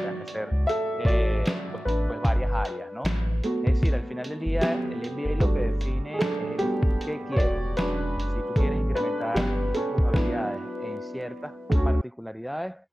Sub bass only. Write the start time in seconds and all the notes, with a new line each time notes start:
0.51 C#2
1.05 A1
1.85 A1
2.25 G1
3.04 A1
4.46 G1
5.25 F#1
5.41 G1
6.83 F#1
7.37 E1
7.77 E1
8.17 F#1
8.56 A1
9.35 G1
11.72 D2